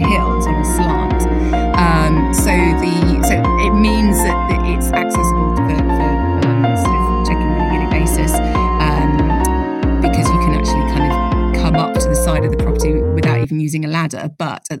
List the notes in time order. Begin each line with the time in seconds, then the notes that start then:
Already playing: A#4 F5
0.04 A#1 F#3 D#4 C6
0.25 A#3
0.46 D#4 A#5
0.68 F4
0.78 A5
0.89 F#4 A#5
1.10 A#1 F4
1.32 D#4
1.53 A#3 F5
1.74 A#1 F#3 D#4 C#5 F#5 C6
1.96 A#3
2.17 C#4 A#5
2.38 A#1 D#4
2.49 A5
2.59 C2 F#4 A#5
2.81 D#4
3.02 A#1 C#4
3.23 A#3 F5
3.34 A#2
3.44 A#1 F3 A3 F4 C5 F5 C6
3.66 A3
3.87 C4 A#5
4.08 F4
4.19 A5
4.29 F5 C6
4.51 A#1 F4
4.72 C4
4.93 A3 F5
5.14 A#1 F3 A#4 C#5 A#5 C6
5.36 A#3
5.57 A#2 C#4 A#5
5.68 A#1
5.78 A#1 F4
5.89 A5
6.00 F5 A#5
6.21 F2 F4
6.42 A#2 C#4
6.64 A#3 F5
6.74 F2
6.85 A#1 F#3 D#5 F5 C6
7.06 A#3
7.27 D#4 A#5
7.49 F4
7.59 A5
7.70 F#4 A#5
7.91 A#1 F4
8.13 D#4
8.34 A#3 F5
8.55 A#1 F#3 C#5 C6
8.76 A#3
8.98 C#4 A#5
9.19 A#1 D#4
9.30 A5
9.40 C2 F#4 A#5
9.62 D#4
9.83 A#1 C#4
10.04 A#3 F5
10.15 A#2
10.25 A#1 F3 A3 C5 F5 C6
10.46 A3
10.68 C4 A#5
10.89 F4
11.00 A5
11.10 F5 C6
11.31 A#1 F4
11.53 C4
11.74 A3 F5
11.95 A#1 C5
12.38 A#2 A#4
12.49 A#1
12.59 A#1
12.70 A4
12.81 A#4
13.02 F2
13.23 A#2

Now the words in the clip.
hill. It's on a slant. Um, so the so it means that the, it's accessible for for um, sort of checking on a yearly basis um, because you can actually kind of come up to the side of the property without even using a ladder but at